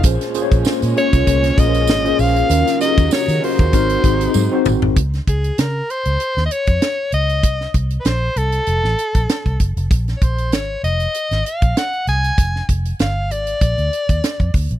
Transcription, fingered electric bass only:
X:1
M:4/4
L:1/16
Q:"Swing 16ths" 1/4=97
K:Bbm
V:1 name="Fingered electric bass" clef=bass
B,,, z2 B,,, z B,, z C,, C,,2 B,,,2 A,,,2 B,,,2 | E,, z2 E,, z E, z E,, A,,,2 A,,,2 A,, z A,,, A,,, | D,,2 D,,2 D,2 z D,, z E,, z F,, z2 D,,2 | C,,2 C,,2 B,,,2 C,,2 F,,, =A,,, z B,,, z C,, G,,, F,,, |
B,,,2 B,,,2 A,,,2 F,,,2 z A,,, z B,,, z2 C,,2 | F,,,2 F,,,2 =G,,,2 A,,,2 B,,, =D,, z E,, z F,, D,, B,,, |]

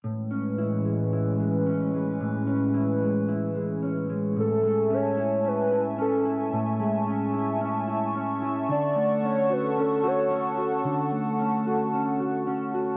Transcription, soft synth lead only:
X:1
M:4/4
L:1/16
Q:1/4=111
K:A
V:1 name="Soft synth lead"
z16 | z16 | A4 c4 B4 A3 z | z16 |
d4 c2 B2 A2 c4 z2 | z16 |]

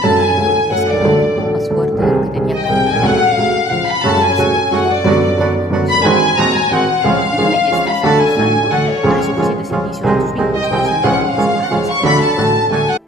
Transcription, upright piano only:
X:1
M:3/4
L:1/16
Q:1/4=180
K:F#m
V:1 name="Upright piano" clef=bass
[F,,F,A,CA]2 z2 [C,,C,F,A,CA]2 z2 [F,,F,A,CA]2 z/2 B,,,/2 ^B,,,/2 C,,/2 | [D,,D,F,A,DA]2 z2 [A,,,A,,F,A,DA]2 z2 [D,,D,F,A,DA]2 z/2 A,,,/2 ^A,,,/2 B,,,/2 | [^B,,,^B,,^D,G,^B,G]2 z2 [B,,,B,,D,G,B,G]2 z2 [B,,,B,,D,G,B,G]2 z/2 ^A,,,/2 =B,,,/2 ^B,,,/2 | [C,,C,F,A,F]2 z2 [C,,C,F,A,F]2 z2 [C,,C,^E,G,^E]2 z2 |
[F,,C,F,A,F]2 z2 [C,,C,F,A,F]2 z2 [F,,C,F,A,F]2 z2 | [F,,D,F,B,F]2 z2 [F,,D,F,B,F]2 z2 [F,,D,F,B,F]2 z/2 ^E,,,/2 F,,,/2 =G,,,/2 | [G,,,G,,^D,G,^B,F]2 z2 [^D,,,^D,,D,G,B,F]2 z2 [G,,,G,,D,G,B,F]2 z2 | [C,,C,^E,G,CG]2 z2 [G,,,G,,E,G,CG]2 z2 [C,,C,E,G,CG]2 z2 |
[D,,D,F,A,DA]2 z2 [A,,,A,,F,A,DA]2 z2 [D,,D,F,A,DA]2 z2 | [C,,C,^E,G,CG]2 z2 [G,,,G,,E,G,CG]2 z2 [C,,C,E,G,CG]2 z2 | [^B,,,^B,,^D,G,^B,G]2 z2 [B,,,B,,D,G,B,G]2 z2 [B,,,B,,D,G,B,G]2 z2 | [C,,C,^E,G,CG]2 z2 [G,,,G,,E,G,CG]2 z2 [C,,C,E,G,CG]2 z2 |
[D,,D,F,A,F]2 z2 [A,,,A,,D,F,A,F]2 z2 [D,,D,F,A,F]2 z2 |]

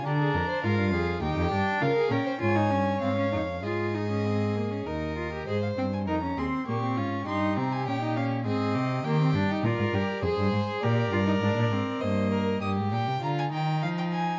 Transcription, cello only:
X:1
M:3/4
L:1/16
Q:1/4=100
K:Bbmix
V:1 name="Cello" clef=bass
D,2 F,,2 A,, G,, F,,2 E,, F,, G,,2 | [K:Ebmix] D,2 B,,2 A,,2 G,,2 A,,2 F,,2 | A,,8 E,,4 | A,,2 G,,2 F,,2 E,,2 B,,2 A,,2 |
G,,2 C,2 B,,4 A,,2 C,2 | E,2 G,,2 B,, A,, G,,2 F,, G,, A,,2 | B,,2 G,,2 A,, B,, A,,2 G,,4 | [K:Eb] G,, A,, B,, C, D,2 E,2 F,4 |]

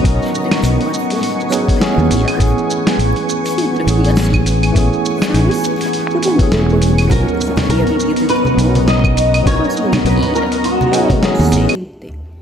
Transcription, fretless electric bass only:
X:1
M:4/4
L:1/16
Q:"Swing 16ths" 1/4=102
K:B
V:1 name="Fretless electric bass" clef=bass
B,,, z3 B,,, z8 D,, =A,,, z | =A,,, z3 A,,, z4 z A,,,6 | =A,,, z3 A,,, z6 z E,,,4 | B,,, z3 B,,, z4 z B,,,6 |
B,,, z3 B,,, z8 D,, =A,,, z |]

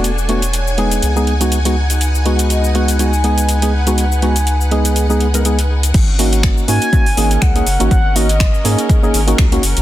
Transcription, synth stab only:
X:1
M:4/4
L:1/16
Q:"Swing 16ths" 1/4=122
K:G#m
V:1 name="Synth stab"
z2 [=A,B,=DF] z3 [G,B,^DG]3 [G,B,DG] z [G,B,DF] z [G,B,DF] z2 | z2 [G,B,DF]4 [G,B,DF]2 [G,B,DF] z [G,B,DG]3 [G,B,DG] z [G,B,DF] | z2 [G,B,DF] z3 [G,B,DG]3 [G,B,DG] z [G,B,DA] [G,B,DG] z3 | z2 [A,CDF]4 [A,CDF]2 [A,CDF] z [A,CDG]3 [A,CDG] z [A,CDF] |
z2 [A,CDF] z3 [A,CDG]3 [A,CDG] z [A,CDF] z [A,CDF] z2 |]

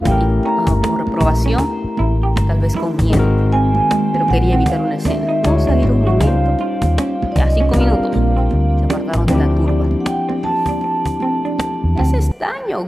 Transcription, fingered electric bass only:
X:1
M:4/4
L:1/16
Q:"Swing 16ths" 1/4=78
K:Dm
V:1 name="Fingered electric bass" clef=bass
A,,,2 z G,,, z2 B,,,2 z2 A,,,2 G,,,2 z A,,, | _A,,,4 z2 B,,,2 z4 D,, D,, ^G,,,2 | _D,,2 z _E,, z2 C,,2 C,, z B,,,2 =D,,2 z A,,, | D,,4 z8 z E,, D,,2 |]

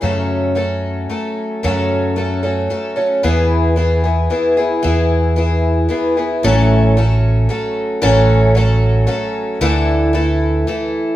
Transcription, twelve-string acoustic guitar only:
X:1
M:3/4
L:1/8
Q:1/4=113
K:A
V:1 name="Twelve-string acoustic guitar"
[F,,C,F,A,CA]2 [F,A,CA]2 [F,A,CA]2 | [F,,C,F,A,CA]2 [F,A,CA] [F,A,CA] [F,A,CA] [F,A,CA] | [E,B,EG]2 [E,B,EG] [B,EG] [E,B,EG] [B,EG] | [E,B,EG]2 [E,B,EG]2 [E,B,EG] [B,EG] |
[A,,E,F,A,CA]2 [F,A,CA]2 [F,A,CA]2 | [A,,E,F,A,CA]2 [F,A,CA]2 [F,A,CA]2 | [D,E,A,EA]2 [E,A,EA]2 [E,A,EA]2 |]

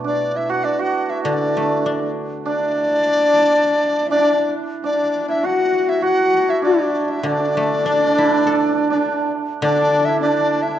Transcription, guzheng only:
X:1
M:2/4
L:1/8
Q:1/4=100
K:none
V:1 name="Guzheng"
B,,2 z2 | D, A, D2- | D2 z2 | z4 |
z4 | z4 | D, A, D E | A4 |
D,4 |]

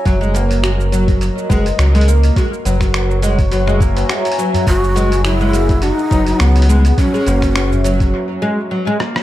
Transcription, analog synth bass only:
X:1
M:4/4
L:1/8
Q:"Swing 16ths" 1/4=104
K:F#mix
V:1 name="Analog synth bass" clef=bass
F,,,4 z F,,, C,,2 | z F,,,4- F,,, z2 | F,,,4 z F,,, C,,2 | z F,,,3 z4 |]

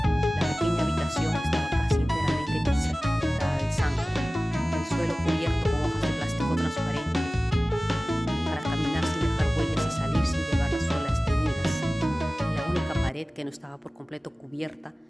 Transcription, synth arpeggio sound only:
X:1
M:5/4
L:1/8
Q:1/4=160
K:Alyd
V:1 name="Synth arpeggio sound"
G G D E D D C C D E | G E D2 C2 C D C2 | G G C E D D C C D E | G E D2 C2 C E C2 |
G G C E D D C C D E | G E D,2 C2 C E C2 | G G D E D D C C D E |]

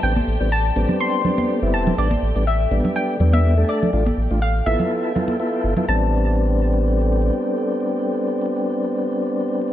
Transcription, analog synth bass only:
X:1
M:4/4
L:1/16
Q:"Swing 16ths" 1/4=123
K:Am
V:1 name="Analog synth bass" clef=bass
A,,, z A,,, A,,,3 A,,, z6 G,,, E,,, z | A,,, z A,,, A,,,3 A,,, z3 E,,4 z2 | A,,, z A,,, A,,,3 A,,, z6 z G,,, z | A,,,12 z4 |
z16 |]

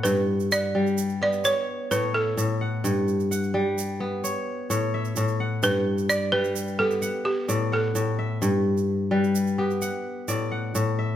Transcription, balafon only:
X:1
M:12/8
L:1/8
Q:3/8=86
K:Glyd
V:1 name="Balafon"
B2 d3 d c2 B A2 z | z12 | B2 d B2 A2 G2 A2 z | z12 |]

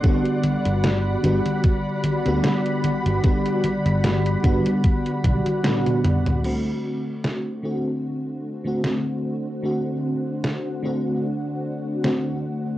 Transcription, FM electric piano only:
X:1
M:4/4
L:1/16
Q:"Swing 16ths" 1/4=75
K:Dmix
V:1 name="FM electric piano"
[D,G,B,F]6 [D,G,B,F]4- [D,G,B,F] [D,G,B,F]4- [D,G,B,F] | [D,G,B,F]6 [D,G,B,F]6 [D,G,B,F]4 | [D,A,CF]6 [D,A,CF]4- [D,A,CF] [D,A,CF]4- [D,A,CF] | [D,A,CF]6 [D,A,CF]6 [D,A,CF]4 |]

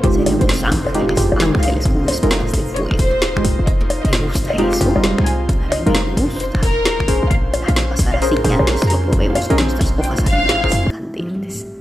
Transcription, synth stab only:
X:1
M:4/4
L:1/16
Q:"Swing 16ths" 1/4=132
K:Fm
V:1 name="Synth stab"
[A,EFG]6 z2 [A,EFG] z [A,EFG] [A,EFG]4- [A,EFG]- | [A,EFG]3 [A,EFB] z8 z [A,EFG] z2 | z8 [A,EFG] z [A,EFG] [G,A,EF]4- [G,A,EF]- | [G,A,EF]3 [A,EFB] z8 z2 [DABc] z |
z8 [DABc] z [DABc] [DABc]4- [DABc]- | [DABc]3 [DABe] z8 z [DABc] z2 |]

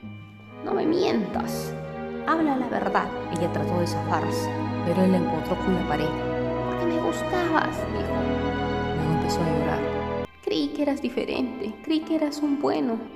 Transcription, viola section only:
X:1
M:6/8
L:1/8
Q:3/8=47
K:G#m
V:1 name="Viola section"
z B,2 A, A,2 | [B,D]6- | [B,D]6 | [B,C]3 [B,=D]3 |]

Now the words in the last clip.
No me mientas. Habla la verdad. Ella trató de zafarse pero él la empotró con la pared. Porque me gustabas, dijo. Luego empezó a llorar. Creí que eras diferente, creí que eras un bueno,